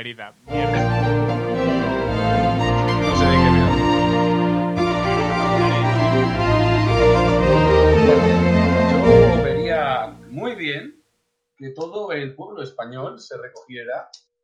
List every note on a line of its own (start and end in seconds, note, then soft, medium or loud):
0.49 2.05 A#1 soft
0.49 2.05 A#2 soft
0.49 0.75 D3 soft
0.49 0.74 D4 soft
0.49 0.75 D4 soft
0.49 0.74 A#4 soft
0.49 0.75 F5 soft
0.76 1.03 F3 soft
0.76 1.03 A#3 soft
0.76 1.03 F4 soft
0.76 1.03 D5 soft
0.76 0.90 G5 soft
0.90 1.03 A5 soft
1.02 1.29 D3 soft
1.02 1.29 D4 soft
1.02 1.30 D4 soft
1.02 1.30 A#4 soft
1.02 1.10 G5 soft
1.28 1.56 F3 soft
1.28 1.56 A#3 soft
1.28 1.56 F4 soft
1.28 1.56 D5 soft
1.28 1.36 F5 soft
1.55 1.81 E3 soft
1.55 1.81 C4 soft
1.55 1.80 G4 soft
1.55 1.80 C5 soft
1.55 1.68 E5 soft
1.69 1.82 D5 soft
1.81 2.09 G3 soft
1.81 2.09 A#3 soft
1.81 2.09 E4 soft
1.81 2.09 A#4 soft
1.81 2.08 C5 soft
2.07 2.61 A1 soft
2.07 2.60 A2 soft
2.07 2.33 D#3 soft
2.07 2.33 D#4 soft
2.07 2.33 A4 soft
2.07 2.33 C5 soft
2.07 2.60 F5 soft
2.35 2.60 F3 soft
2.35 2.61 C4 soft
2.35 2.59 F4 soft
2.35 2.61 A4 soft
2.60 3.10 A#1 soft
2.60 3.10 A#2 soft
2.60 3.11 F3 soft
2.60 3.11 D4 soft
2.60 3.10 F4 soft
2.60 3.10 A#4 soft
2.60 2.68 A#5 medium
2.88 2.93 C6 medium
3.02 3.15 D6 medium
3.13 3.67 F1 soft
3.13 3.67 F2 soft
3.13 3.67 F3 soft
3.13 3.68 C4 soft
3.13 3.67 F4 soft
3.13 3.68 A4 soft
3.13 3.40 C6 medium
3.40 3.68 A5 medium
3.67 4.57 A#1 soft
3.67 4.57 A#2 soft
3.67 4.56 F3 soft
3.67 4.56 D4 soft
3.67 4.56 F4 soft
3.67 4.57 A#4 soft
3.67 4.22 A#5 medium
4.77 6.32 A#1 medium
4.77 4.85 F4 medium
4.77 4.90 F4 soft
4.77 4.91 F5 soft
4.77 4.90 D6 soft
4.90 5.05 D4 soft
4.90 5.05 D5 soft
4.90 5.04 A#5 soft
5.04 5.18 F4 soft
5.04 5.18 G4 medium
5.04 5.17 F5 soft
5.04 5.18 D6 soft
5.17 5.31 D4 soft
5.17 5.31 A4 medium
5.17 5.31 D5 soft
5.17 5.32 A#5 soft
5.29 5.44 F4 soft
5.29 5.57 G4 medium
5.29 5.42 F5 soft
5.29 5.44 D6 soft
5.43 5.58 D4 soft
5.43 5.57 D5 soft
5.43 5.58 A#5 soft
5.56 5.84 F4 medium
5.56 5.71 F4 soft
5.56 5.70 F5 soft
5.56 5.71 D6 soft
5.69 5.84 D4 soft
5.69 5.83 D5 soft
5.69 5.81 A#5 soft
5.82 5.89 E4 medium
5.82 5.97 G4 soft
5.82 5.95 G5 soft
5.82 5.95 A#5 soft
5.96 6.03 D4 medium
5.96 6.10 E4 soft
5.96 6.10 E5 soft
5.96 6.10 C6 soft
6.09 6.36 C4 medium
6.09 6.23 G4 soft
6.09 6.23 G5 soft
6.09 6.23 A#5 soft
6.23 6.36 E4 soft
6.23 6.36 E5 soft
6.23 6.36 C6 soft
6.36 6.89 A1 medium
6.36 6.89 F4 medium
6.36 6.49 F4 soft
6.36 6.48 F5 soft
6.36 6.48 A5 soft
6.48 6.63 D#4 soft
6.48 6.62 D#5 soft
6.48 6.62 C6 soft
6.60 6.74 F5 soft
6.60 6.76 A5 soft
6.64 6.76 F4 soft
6.74 6.89 D#4 soft
6.74 6.88 D#5 soft
6.74 6.89 C6 soft
6.87 7.40 A#1 medium
6.87 7.01 F4 soft
6.87 7.15 A#4 medium
6.87 7.01 F5 medium
6.87 7.00 D6 medium
7.01 7.15 D4 soft
7.01 7.15 D5 soft
7.01 7.15 A#5 soft
7.15 7.28 F4 soft
7.15 7.20 C5 medium
7.15 7.28 F5 medium
7.15 7.28 D6 soft
7.28 7.41 D4 soft
7.28 7.41 D5 soft
7.28 7.34 D5 medium
7.28 7.40 A#5 soft
7.40 7.94 D#2 medium
7.40 7.54 G4 soft
7.40 7.67 C5 medium
7.40 7.53 D#5 soft
7.40 7.53 A#5 soft
7.54 7.68 D#4 medium
7.54 7.67 A#4 soft
7.54 7.68 G5 soft
7.67 7.81 G4 soft
7.67 7.94 A#4 medium
7.67 7.81 D#5 medium
7.67 7.81 A#5 soft
7.81 7.95 D#4 soft
7.81 7.95 A#4 soft
7.81 7.95 G5 soft
7.94 8.84 F2 medium
7.94 8.07 A3 medium
7.94 8.49 A4 medium
7.94 8.07 D#5 medium
7.94 8.07 A5 medium
8.08 8.22 C4 soft
8.08 8.22 C5 soft
8.08 8.22 F5 soft
8.23 8.36 A3 soft
8.23 8.36 D#5 soft
8.23 8.36 A5 soft
8.36 8.50 C4 soft
8.36 8.49 C5 soft
8.36 8.50 F5 soft
8.49 8.63 A3 soft
8.49 9.04 C5 medium
8.49 8.62 D#5 soft
8.49 8.63 A5 soft
8.63 8.77 C4 soft
8.63 8.77 C5 soft
8.63 8.78 F5 soft
8.76 8.92 A3 soft
8.76 8.90 D#5 soft
8.76 8.92 A5 soft
8.90 9.05 C4 soft
8.90 9.04 C5 soft
8.90 9.04 F5 soft
9.04 9.35 A#1 medium
9.04 9.35 A#3 medium
9.04 9.35 A#4 medium
9.04 9.35 D5 medium
9.04 9.35 F5 soft